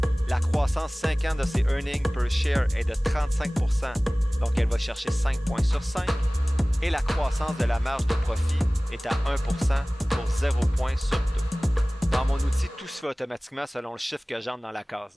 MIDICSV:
0, 0, Header, 1, 3, 480
1, 0, Start_track
1, 0, Tempo, 504202
1, 1471, Time_signature, 4, 2, 24, 8
1, 12388, End_track
2, 0, Start_track
2, 0, Title_t, "Sub bass"
2, 0, Program_c, 0, 38
2, 0, Note_on_c, 0, 36, 93
2, 203, Note_off_c, 0, 36, 0
2, 269, Note_on_c, 0, 39, 82
2, 682, Note_off_c, 0, 39, 0
2, 1229, Note_on_c, 0, 31, 94
2, 1385, Note_off_c, 0, 31, 0
2, 1471, Note_on_c, 0, 34, 97
2, 1760, Note_off_c, 0, 34, 0
2, 1843, Note_on_c, 0, 34, 94
2, 2123, Note_off_c, 0, 34, 0
2, 2189, Note_on_c, 0, 37, 82
2, 2602, Note_off_c, 0, 37, 0
2, 2669, Note_on_c, 0, 37, 79
2, 2750, Note_off_c, 0, 37, 0
2, 2800, Note_on_c, 0, 29, 91
2, 3150, Note_on_c, 0, 34, 87
2, 3165, Note_off_c, 0, 29, 0
2, 3231, Note_off_c, 0, 34, 0
2, 3523, Note_on_c, 0, 32, 94
2, 3588, Note_off_c, 0, 32, 0
2, 3765, Note_on_c, 0, 32, 97
2, 4044, Note_off_c, 0, 32, 0
2, 4110, Note_on_c, 0, 36, 83
2, 4522, Note_off_c, 0, 36, 0
2, 4963, Note_on_c, 0, 32, 80
2, 5243, Note_off_c, 0, 32, 0
2, 5312, Note_on_c, 0, 34, 97
2, 5600, Note_off_c, 0, 34, 0
2, 5684, Note_on_c, 0, 34, 97
2, 5963, Note_off_c, 0, 34, 0
2, 6032, Note_on_c, 0, 37, 82
2, 6443, Note_off_c, 0, 37, 0
2, 6513, Note_on_c, 0, 37, 80
2, 6592, Note_off_c, 0, 37, 0
2, 6644, Note_on_c, 0, 29, 94
2, 6993, Note_on_c, 0, 34, 83
2, 7007, Note_off_c, 0, 29, 0
2, 7072, Note_off_c, 0, 34, 0
2, 7364, Note_on_c, 0, 36, 96
2, 7429, Note_off_c, 0, 36, 0
2, 7606, Note_on_c, 0, 36, 93
2, 7884, Note_off_c, 0, 36, 0
2, 7950, Note_on_c, 0, 39, 85
2, 8362, Note_off_c, 0, 39, 0
2, 8910, Note_on_c, 0, 31, 96
2, 9065, Note_off_c, 0, 31, 0
2, 9151, Note_on_c, 0, 34, 97
2, 9439, Note_off_c, 0, 34, 0
2, 9524, Note_on_c, 0, 34, 93
2, 9803, Note_off_c, 0, 34, 0
2, 9871, Note_on_c, 0, 37, 86
2, 10283, Note_off_c, 0, 37, 0
2, 10351, Note_on_c, 0, 37, 80
2, 10431, Note_off_c, 0, 37, 0
2, 10482, Note_on_c, 0, 29, 91
2, 10830, Note_on_c, 0, 34, 83
2, 10844, Note_off_c, 0, 29, 0
2, 10910, Note_off_c, 0, 34, 0
2, 11204, Note_on_c, 0, 32, 97
2, 11269, Note_off_c, 0, 32, 0
2, 11444, Note_on_c, 0, 32, 94
2, 11723, Note_off_c, 0, 32, 0
2, 11790, Note_on_c, 0, 36, 86
2, 12030, Note_off_c, 0, 36, 0
2, 12388, End_track
3, 0, Start_track
3, 0, Title_t, "Drums"
3, 30, Note_on_c, 9, 37, 106
3, 30, Note_on_c, 9, 42, 43
3, 31, Note_on_c, 9, 36, 117
3, 36, Note_on_c, 9, 69, 54
3, 125, Note_off_c, 9, 37, 0
3, 125, Note_off_c, 9, 42, 0
3, 126, Note_off_c, 9, 36, 0
3, 131, Note_off_c, 9, 69, 0
3, 167, Note_on_c, 9, 69, 52
3, 262, Note_off_c, 9, 69, 0
3, 275, Note_on_c, 9, 69, 93
3, 371, Note_off_c, 9, 69, 0
3, 401, Note_on_c, 9, 42, 53
3, 408, Note_on_c, 9, 69, 52
3, 497, Note_off_c, 9, 42, 0
3, 503, Note_off_c, 9, 69, 0
3, 510, Note_on_c, 9, 42, 41
3, 511, Note_on_c, 9, 36, 123
3, 516, Note_on_c, 9, 69, 55
3, 605, Note_off_c, 9, 42, 0
3, 606, Note_off_c, 9, 36, 0
3, 611, Note_off_c, 9, 69, 0
3, 647, Note_on_c, 9, 69, 91
3, 742, Note_off_c, 9, 69, 0
3, 756, Note_on_c, 9, 69, 55
3, 851, Note_off_c, 9, 69, 0
3, 883, Note_on_c, 9, 42, 50
3, 889, Note_on_c, 9, 69, 51
3, 978, Note_off_c, 9, 42, 0
3, 984, Note_off_c, 9, 69, 0
3, 991, Note_on_c, 9, 36, 123
3, 991, Note_on_c, 9, 37, 106
3, 991, Note_on_c, 9, 42, 41
3, 997, Note_on_c, 9, 69, 54
3, 1086, Note_off_c, 9, 36, 0
3, 1086, Note_off_c, 9, 37, 0
3, 1086, Note_off_c, 9, 42, 0
3, 1092, Note_off_c, 9, 69, 0
3, 1128, Note_on_c, 9, 69, 52
3, 1224, Note_off_c, 9, 69, 0
3, 1237, Note_on_c, 9, 69, 92
3, 1332, Note_off_c, 9, 69, 0
3, 1362, Note_on_c, 9, 42, 52
3, 1362, Note_on_c, 9, 47, 87
3, 1368, Note_on_c, 9, 69, 52
3, 1457, Note_off_c, 9, 42, 0
3, 1457, Note_off_c, 9, 47, 0
3, 1464, Note_off_c, 9, 69, 0
3, 1468, Note_on_c, 9, 42, 41
3, 1471, Note_on_c, 9, 36, 123
3, 1474, Note_on_c, 9, 69, 94
3, 1563, Note_off_c, 9, 42, 0
3, 1566, Note_off_c, 9, 36, 0
3, 1570, Note_off_c, 9, 69, 0
3, 1608, Note_on_c, 9, 69, 53
3, 1703, Note_off_c, 9, 69, 0
3, 1717, Note_on_c, 9, 69, 55
3, 1812, Note_off_c, 9, 69, 0
3, 1843, Note_on_c, 9, 36, 63
3, 1843, Note_on_c, 9, 42, 52
3, 1849, Note_on_c, 9, 69, 94
3, 1939, Note_off_c, 9, 36, 0
3, 1939, Note_off_c, 9, 42, 0
3, 1945, Note_off_c, 9, 69, 0
3, 1951, Note_on_c, 9, 37, 105
3, 1951, Note_on_c, 9, 42, 40
3, 1952, Note_on_c, 9, 36, 121
3, 1957, Note_on_c, 9, 69, 55
3, 2046, Note_off_c, 9, 37, 0
3, 2046, Note_off_c, 9, 42, 0
3, 2047, Note_off_c, 9, 36, 0
3, 2052, Note_off_c, 9, 69, 0
3, 2088, Note_on_c, 9, 69, 53
3, 2183, Note_off_c, 9, 69, 0
3, 2197, Note_on_c, 9, 69, 94
3, 2292, Note_off_c, 9, 69, 0
3, 2321, Note_on_c, 9, 42, 51
3, 2328, Note_on_c, 9, 69, 55
3, 2417, Note_off_c, 9, 42, 0
3, 2423, Note_off_c, 9, 69, 0
3, 2431, Note_on_c, 9, 42, 42
3, 2432, Note_on_c, 9, 36, 122
3, 2437, Note_on_c, 9, 69, 55
3, 2526, Note_off_c, 9, 42, 0
3, 2527, Note_off_c, 9, 36, 0
3, 2532, Note_off_c, 9, 69, 0
3, 2568, Note_on_c, 9, 69, 93
3, 2663, Note_off_c, 9, 69, 0
3, 2676, Note_on_c, 9, 69, 56
3, 2771, Note_off_c, 9, 69, 0
3, 2802, Note_on_c, 9, 42, 53
3, 2808, Note_on_c, 9, 69, 56
3, 2897, Note_off_c, 9, 42, 0
3, 2903, Note_off_c, 9, 69, 0
3, 2911, Note_on_c, 9, 37, 107
3, 2911, Note_on_c, 9, 42, 41
3, 2912, Note_on_c, 9, 36, 120
3, 2917, Note_on_c, 9, 69, 52
3, 3006, Note_off_c, 9, 37, 0
3, 3006, Note_off_c, 9, 42, 0
3, 3008, Note_off_c, 9, 36, 0
3, 3012, Note_off_c, 9, 69, 0
3, 3048, Note_on_c, 9, 69, 52
3, 3143, Note_off_c, 9, 69, 0
3, 3156, Note_on_c, 9, 69, 90
3, 3251, Note_off_c, 9, 69, 0
3, 3282, Note_on_c, 9, 42, 50
3, 3282, Note_on_c, 9, 47, 91
3, 3288, Note_on_c, 9, 69, 54
3, 3377, Note_off_c, 9, 42, 0
3, 3377, Note_off_c, 9, 47, 0
3, 3383, Note_off_c, 9, 69, 0
3, 3390, Note_on_c, 9, 42, 42
3, 3392, Note_on_c, 9, 36, 119
3, 3396, Note_on_c, 9, 69, 91
3, 3485, Note_off_c, 9, 42, 0
3, 3487, Note_off_c, 9, 36, 0
3, 3491, Note_off_c, 9, 69, 0
3, 3527, Note_on_c, 9, 69, 54
3, 3623, Note_off_c, 9, 69, 0
3, 3636, Note_on_c, 9, 69, 53
3, 3731, Note_off_c, 9, 69, 0
3, 3761, Note_on_c, 9, 42, 52
3, 3764, Note_on_c, 9, 36, 62
3, 3767, Note_on_c, 9, 69, 91
3, 3856, Note_off_c, 9, 42, 0
3, 3860, Note_off_c, 9, 36, 0
3, 3862, Note_off_c, 9, 69, 0
3, 3869, Note_on_c, 9, 37, 104
3, 3869, Note_on_c, 9, 42, 42
3, 3872, Note_on_c, 9, 36, 121
3, 3875, Note_on_c, 9, 69, 52
3, 3964, Note_off_c, 9, 37, 0
3, 3964, Note_off_c, 9, 42, 0
3, 3968, Note_off_c, 9, 36, 0
3, 3970, Note_off_c, 9, 69, 0
3, 4008, Note_on_c, 9, 69, 53
3, 4103, Note_off_c, 9, 69, 0
3, 4116, Note_on_c, 9, 69, 97
3, 4211, Note_off_c, 9, 69, 0
3, 4243, Note_on_c, 9, 42, 53
3, 4249, Note_on_c, 9, 69, 53
3, 4338, Note_off_c, 9, 42, 0
3, 4344, Note_off_c, 9, 69, 0
3, 4351, Note_on_c, 9, 42, 43
3, 4353, Note_on_c, 9, 36, 122
3, 4357, Note_on_c, 9, 69, 54
3, 4446, Note_off_c, 9, 42, 0
3, 4448, Note_off_c, 9, 36, 0
3, 4452, Note_off_c, 9, 69, 0
3, 4488, Note_on_c, 9, 69, 92
3, 4583, Note_off_c, 9, 69, 0
3, 4595, Note_on_c, 9, 69, 56
3, 4691, Note_off_c, 9, 69, 0
3, 4724, Note_on_c, 9, 42, 51
3, 4730, Note_on_c, 9, 69, 54
3, 4819, Note_off_c, 9, 42, 0
3, 4825, Note_off_c, 9, 69, 0
3, 4831, Note_on_c, 9, 37, 103
3, 4831, Note_on_c, 9, 42, 43
3, 4833, Note_on_c, 9, 36, 121
3, 4837, Note_on_c, 9, 69, 53
3, 4926, Note_off_c, 9, 37, 0
3, 4926, Note_off_c, 9, 42, 0
3, 4928, Note_off_c, 9, 36, 0
3, 4932, Note_off_c, 9, 69, 0
3, 4968, Note_on_c, 9, 69, 54
3, 5063, Note_off_c, 9, 69, 0
3, 5077, Note_on_c, 9, 69, 93
3, 5172, Note_off_c, 9, 69, 0
3, 5204, Note_on_c, 9, 42, 51
3, 5204, Note_on_c, 9, 47, 95
3, 5210, Note_on_c, 9, 69, 53
3, 5299, Note_off_c, 9, 42, 0
3, 5299, Note_off_c, 9, 47, 0
3, 5305, Note_off_c, 9, 69, 0
3, 5312, Note_on_c, 9, 42, 45
3, 5313, Note_on_c, 9, 36, 122
3, 5318, Note_on_c, 9, 69, 91
3, 5407, Note_off_c, 9, 42, 0
3, 5408, Note_off_c, 9, 36, 0
3, 5414, Note_off_c, 9, 69, 0
3, 5444, Note_on_c, 9, 39, 31
3, 5451, Note_on_c, 9, 69, 52
3, 5540, Note_off_c, 9, 39, 0
3, 5546, Note_off_c, 9, 69, 0
3, 5557, Note_on_c, 9, 69, 50
3, 5652, Note_off_c, 9, 69, 0
3, 5683, Note_on_c, 9, 42, 54
3, 5685, Note_on_c, 9, 36, 59
3, 5689, Note_on_c, 9, 69, 90
3, 5778, Note_off_c, 9, 42, 0
3, 5780, Note_off_c, 9, 36, 0
3, 5785, Note_off_c, 9, 69, 0
3, 5791, Note_on_c, 9, 37, 99
3, 5791, Note_on_c, 9, 39, 102
3, 5791, Note_on_c, 9, 42, 45
3, 5793, Note_on_c, 9, 36, 115
3, 5797, Note_on_c, 9, 69, 52
3, 5887, Note_off_c, 9, 37, 0
3, 5887, Note_off_c, 9, 39, 0
3, 5887, Note_off_c, 9, 42, 0
3, 5888, Note_off_c, 9, 36, 0
3, 5893, Note_off_c, 9, 69, 0
3, 5929, Note_on_c, 9, 69, 52
3, 6024, Note_off_c, 9, 69, 0
3, 6038, Note_on_c, 9, 69, 88
3, 6133, Note_off_c, 9, 69, 0
3, 6164, Note_on_c, 9, 42, 54
3, 6170, Note_on_c, 9, 69, 51
3, 6259, Note_off_c, 9, 42, 0
3, 6265, Note_off_c, 9, 69, 0
3, 6271, Note_on_c, 9, 42, 45
3, 6274, Note_on_c, 9, 36, 124
3, 6277, Note_on_c, 9, 69, 52
3, 6366, Note_off_c, 9, 42, 0
3, 6370, Note_off_c, 9, 36, 0
3, 6373, Note_off_c, 9, 69, 0
3, 6409, Note_on_c, 9, 69, 89
3, 6504, Note_off_c, 9, 69, 0
3, 6519, Note_on_c, 9, 69, 52
3, 6614, Note_off_c, 9, 69, 0
3, 6645, Note_on_c, 9, 42, 55
3, 6651, Note_on_c, 9, 69, 52
3, 6740, Note_off_c, 9, 42, 0
3, 6746, Note_off_c, 9, 69, 0
3, 6754, Note_on_c, 9, 36, 115
3, 6754, Note_on_c, 9, 37, 96
3, 6754, Note_on_c, 9, 39, 105
3, 6754, Note_on_c, 9, 42, 43
3, 6760, Note_on_c, 9, 69, 54
3, 6849, Note_off_c, 9, 36, 0
3, 6849, Note_off_c, 9, 37, 0
3, 6849, Note_off_c, 9, 39, 0
3, 6849, Note_off_c, 9, 42, 0
3, 6856, Note_off_c, 9, 69, 0
3, 6893, Note_on_c, 9, 69, 51
3, 6988, Note_off_c, 9, 69, 0
3, 6999, Note_on_c, 9, 69, 88
3, 7094, Note_off_c, 9, 69, 0
3, 7124, Note_on_c, 9, 42, 55
3, 7124, Note_on_c, 9, 47, 91
3, 7130, Note_on_c, 9, 69, 52
3, 7219, Note_off_c, 9, 42, 0
3, 7219, Note_off_c, 9, 47, 0
3, 7225, Note_off_c, 9, 69, 0
3, 7233, Note_on_c, 9, 42, 45
3, 7234, Note_on_c, 9, 36, 116
3, 7239, Note_on_c, 9, 69, 89
3, 7328, Note_off_c, 9, 42, 0
3, 7329, Note_off_c, 9, 36, 0
3, 7334, Note_off_c, 9, 69, 0
3, 7371, Note_on_c, 9, 69, 50
3, 7466, Note_off_c, 9, 69, 0
3, 7479, Note_on_c, 9, 69, 51
3, 7574, Note_off_c, 9, 69, 0
3, 7605, Note_on_c, 9, 36, 59
3, 7606, Note_on_c, 9, 42, 57
3, 7612, Note_on_c, 9, 69, 85
3, 7701, Note_off_c, 9, 36, 0
3, 7701, Note_off_c, 9, 42, 0
3, 7708, Note_off_c, 9, 69, 0
3, 7713, Note_on_c, 9, 36, 111
3, 7715, Note_on_c, 9, 37, 99
3, 7715, Note_on_c, 9, 39, 106
3, 7715, Note_on_c, 9, 42, 48
3, 7721, Note_on_c, 9, 69, 51
3, 7809, Note_off_c, 9, 36, 0
3, 7810, Note_off_c, 9, 37, 0
3, 7810, Note_off_c, 9, 39, 0
3, 7810, Note_off_c, 9, 42, 0
3, 7816, Note_off_c, 9, 69, 0
3, 7852, Note_on_c, 9, 69, 49
3, 7947, Note_off_c, 9, 69, 0
3, 7959, Note_on_c, 9, 69, 85
3, 8054, Note_off_c, 9, 69, 0
3, 8085, Note_on_c, 9, 42, 58
3, 8091, Note_on_c, 9, 69, 49
3, 8180, Note_off_c, 9, 42, 0
3, 8186, Note_off_c, 9, 69, 0
3, 8193, Note_on_c, 9, 36, 119
3, 8193, Note_on_c, 9, 42, 45
3, 8199, Note_on_c, 9, 69, 53
3, 8288, Note_off_c, 9, 36, 0
3, 8289, Note_off_c, 9, 42, 0
3, 8295, Note_off_c, 9, 69, 0
3, 8332, Note_on_c, 9, 69, 88
3, 8427, Note_off_c, 9, 69, 0
3, 8439, Note_on_c, 9, 69, 52
3, 8535, Note_off_c, 9, 69, 0
3, 8564, Note_on_c, 9, 42, 57
3, 8570, Note_on_c, 9, 69, 51
3, 8659, Note_off_c, 9, 42, 0
3, 8666, Note_off_c, 9, 69, 0
3, 8672, Note_on_c, 9, 36, 116
3, 8673, Note_on_c, 9, 37, 99
3, 8673, Note_on_c, 9, 39, 102
3, 8673, Note_on_c, 9, 42, 46
3, 8680, Note_on_c, 9, 69, 50
3, 8768, Note_off_c, 9, 36, 0
3, 8769, Note_off_c, 9, 37, 0
3, 8769, Note_off_c, 9, 39, 0
3, 8769, Note_off_c, 9, 42, 0
3, 8775, Note_off_c, 9, 69, 0
3, 8804, Note_on_c, 9, 39, 32
3, 8811, Note_on_c, 9, 69, 50
3, 8900, Note_off_c, 9, 39, 0
3, 8906, Note_off_c, 9, 69, 0
3, 8918, Note_on_c, 9, 69, 89
3, 9013, Note_off_c, 9, 69, 0
3, 9044, Note_on_c, 9, 42, 57
3, 9044, Note_on_c, 9, 47, 92
3, 9050, Note_on_c, 9, 69, 49
3, 9139, Note_off_c, 9, 42, 0
3, 9139, Note_off_c, 9, 47, 0
3, 9145, Note_off_c, 9, 69, 0
3, 9152, Note_on_c, 9, 36, 114
3, 9152, Note_on_c, 9, 42, 46
3, 9159, Note_on_c, 9, 69, 87
3, 9247, Note_off_c, 9, 36, 0
3, 9248, Note_off_c, 9, 42, 0
3, 9254, Note_off_c, 9, 69, 0
3, 9285, Note_on_c, 9, 39, 31
3, 9291, Note_on_c, 9, 69, 50
3, 9380, Note_off_c, 9, 39, 0
3, 9386, Note_off_c, 9, 69, 0
3, 9397, Note_on_c, 9, 69, 50
3, 9492, Note_off_c, 9, 69, 0
3, 9522, Note_on_c, 9, 42, 56
3, 9524, Note_on_c, 9, 36, 59
3, 9528, Note_on_c, 9, 69, 86
3, 9617, Note_off_c, 9, 42, 0
3, 9619, Note_off_c, 9, 36, 0
3, 9623, Note_off_c, 9, 69, 0
3, 9629, Note_on_c, 9, 37, 99
3, 9629, Note_on_c, 9, 39, 104
3, 9629, Note_on_c, 9, 42, 48
3, 9632, Note_on_c, 9, 36, 113
3, 9635, Note_on_c, 9, 69, 51
3, 9724, Note_off_c, 9, 37, 0
3, 9724, Note_off_c, 9, 39, 0
3, 9724, Note_off_c, 9, 42, 0
3, 9727, Note_off_c, 9, 36, 0
3, 9731, Note_off_c, 9, 69, 0
3, 9768, Note_on_c, 9, 69, 49
3, 9864, Note_off_c, 9, 69, 0
3, 9876, Note_on_c, 9, 69, 86
3, 9971, Note_off_c, 9, 69, 0
3, 10002, Note_on_c, 9, 42, 57
3, 10008, Note_on_c, 9, 69, 49
3, 10097, Note_off_c, 9, 42, 0
3, 10103, Note_off_c, 9, 69, 0
3, 10110, Note_on_c, 9, 42, 46
3, 10112, Note_on_c, 9, 36, 115
3, 10116, Note_on_c, 9, 69, 49
3, 10205, Note_off_c, 9, 42, 0
3, 10207, Note_off_c, 9, 36, 0
3, 10212, Note_off_c, 9, 69, 0
3, 10250, Note_on_c, 9, 69, 86
3, 10345, Note_off_c, 9, 69, 0
3, 10358, Note_on_c, 9, 69, 51
3, 10453, Note_off_c, 9, 69, 0
3, 10482, Note_on_c, 9, 42, 59
3, 10489, Note_on_c, 9, 69, 50
3, 10578, Note_off_c, 9, 42, 0
3, 10584, Note_off_c, 9, 69, 0
3, 10591, Note_on_c, 9, 37, 102
3, 10591, Note_on_c, 9, 39, 102
3, 10591, Note_on_c, 9, 42, 46
3, 10593, Note_on_c, 9, 36, 111
3, 10597, Note_on_c, 9, 69, 50
3, 10686, Note_off_c, 9, 37, 0
3, 10686, Note_off_c, 9, 39, 0
3, 10686, Note_off_c, 9, 42, 0
3, 10688, Note_off_c, 9, 36, 0
3, 10692, Note_off_c, 9, 69, 0
3, 10728, Note_on_c, 9, 69, 50
3, 10823, Note_off_c, 9, 69, 0
3, 10838, Note_on_c, 9, 69, 87
3, 10933, Note_off_c, 9, 69, 0
3, 10965, Note_on_c, 9, 42, 59
3, 10965, Note_on_c, 9, 47, 89
3, 10971, Note_on_c, 9, 69, 49
3, 11060, Note_off_c, 9, 42, 0
3, 11060, Note_off_c, 9, 47, 0
3, 11066, Note_off_c, 9, 69, 0
3, 11073, Note_on_c, 9, 36, 117
3, 11073, Note_on_c, 9, 42, 46
3, 11079, Note_on_c, 9, 69, 88
3, 11168, Note_off_c, 9, 36, 0
3, 11168, Note_off_c, 9, 42, 0
3, 11174, Note_off_c, 9, 69, 0
3, 11204, Note_on_c, 9, 37, 62
3, 11204, Note_on_c, 9, 39, 30
3, 11210, Note_on_c, 9, 69, 50
3, 11299, Note_off_c, 9, 37, 0
3, 11299, Note_off_c, 9, 39, 0
3, 11305, Note_off_c, 9, 69, 0
3, 11318, Note_on_c, 9, 69, 49
3, 11413, Note_off_c, 9, 69, 0
3, 11444, Note_on_c, 9, 42, 57
3, 11444, Note_on_c, 9, 47, 76
3, 11445, Note_on_c, 9, 36, 60
3, 11450, Note_on_c, 9, 69, 88
3, 11539, Note_off_c, 9, 42, 0
3, 11539, Note_off_c, 9, 47, 0
3, 11540, Note_off_c, 9, 36, 0
3, 11545, Note_off_c, 9, 69, 0
3, 11552, Note_on_c, 9, 37, 109
3, 11552, Note_on_c, 9, 39, 100
3, 11552, Note_on_c, 9, 42, 48
3, 11553, Note_on_c, 9, 36, 110
3, 11558, Note_on_c, 9, 69, 50
3, 11647, Note_off_c, 9, 37, 0
3, 11647, Note_off_c, 9, 39, 0
3, 11647, Note_off_c, 9, 42, 0
3, 11649, Note_off_c, 9, 36, 0
3, 11653, Note_off_c, 9, 69, 0
3, 11690, Note_on_c, 9, 69, 50
3, 11785, Note_off_c, 9, 69, 0
3, 11798, Note_on_c, 9, 69, 88
3, 11894, Note_off_c, 9, 69, 0
3, 11925, Note_on_c, 9, 42, 56
3, 11931, Note_on_c, 9, 69, 51
3, 12020, Note_off_c, 9, 42, 0
3, 12026, Note_off_c, 9, 69, 0
3, 12388, End_track
0, 0, End_of_file